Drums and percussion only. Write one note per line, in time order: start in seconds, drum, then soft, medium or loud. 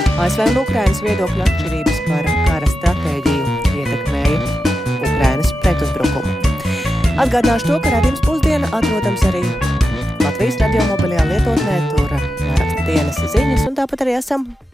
0.06 kick loud
0.06 crash loud
0.26 closed hi-hat medium
0.46 snare loud
0.46 closed hi-hat medium
0.66 closed hi-hat medium
0.86 kick loud
0.86 closed hi-hat medium
1.07 snare soft
1.07 closed hi-hat medium
1.26 closed hi-hat medium
1.45 kick loud
1.45 closed hi-hat medium
1.67 closed hi-hat medium
1.86 snare loud
1.86 closed hi-hat medium
2.06 closed hi-hat medium
2.27 closed hi-hat medium
2.46 kick medium
2.46 closed hi-hat medium
2.66 kick medium
2.66 closed hi-hat medium
2.86 kick loud
2.86 closed hi-hat medium
3.06 closed hi-hat medium
3.26 snare loud
3.26 closed hi-hat medium
3.45 closed hi-hat medium
3.64 kick loud
3.64 snare soft
3.64 closed hi-hat medium
3.85 closed hi-hat medium
4.05 closed hi-hat medium
4.25 kick loud
4.25 closed hi-hat medium
4.46 snare soft
4.46 closed hi-hat medium
4.65 snare medium
4.65 closed hi-hat medium
4.86 snare soft
4.86 closed hi-hat medium
5.05 closed hi-hat medium
5.24 kick medium
5.24 closed hi-hat medium
5.44 kick medium
5.44 closed hi-hat medium
5.63 kick medium
5.63 closed hi-hat medium
5.84 closed hi-hat medium
6.04 snare loud
6.04 closed hi-hat medium
6.24 closed hi-hat medium
6.44 kick loud
6.44 closed hi-hat medium
6.65 closed hi-hat medium
6.85 closed hi-hat medium
7.04 kick loud
7.04 closed hi-hat medium
7.24 closed hi-hat medium
7.44 snare loud
7.44 closed hi-hat medium
7.64 closed hi-hat medium
7.84 snare soft
7.84 closed hi-hat medium
8.03 kick medium
8.03 closed hi-hat medium
8.23 kick medium
8.23 closed hi-hat medium
8.43 kick loud
8.43 closed hi-hat medium
8.64 snare soft
8.64 closed hi-hat medium
8.83 snare loud
8.83 closed hi-hat medium
9.03 closed hi-hat medium
9.22 kick loud
9.22 closed hi-hat medium
9.43 snare soft
9.43 closed hi-hat medium
9.62 snare soft
9.62 closed hi-hat medium
9.81 kick loud
9.81 closed hi-hat medium
10.01 closed hi-hat medium
10.20 snare loud
10.20 closed hi-hat medium
10.40 closed hi-hat medium
10.60 kick medium
10.79 snare medium
10.99 floor tom loud
11.18 kick medium
11.18 closed hi-hat medium
11.38 kick medium
11.38 closed hi-hat medium
11.57 snare loud
11.57 closed hi-hat medium
11.78 closed hi-hat soft
11.97 kick medium
11.97 closed hi-hat medium
12.18 closed hi-hat medium
12.37 closed hi-hat medium
12.56 kick loud
12.56 closed hi-hat medium
12.77 closed hi-hat medium
12.96 snare medium
12.96 closed hi-hat medium
13.16 closed hi-hat medium
13.37 kick medium
13.37 closed hi-hat medium
13.57 kick medium
13.57 closed hi-hat medium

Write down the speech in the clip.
ASV un Ukrainas viedokļu atšķirības par kara stratēģiju ietekmēja Ukrainas pretuzbrukumu. Atgādināšu to, ka redzējums pusdiena atrodams arī Latvijas radio mobilajā lietotnē, tur jāraksta dienas ziņas, un tāpat arī esam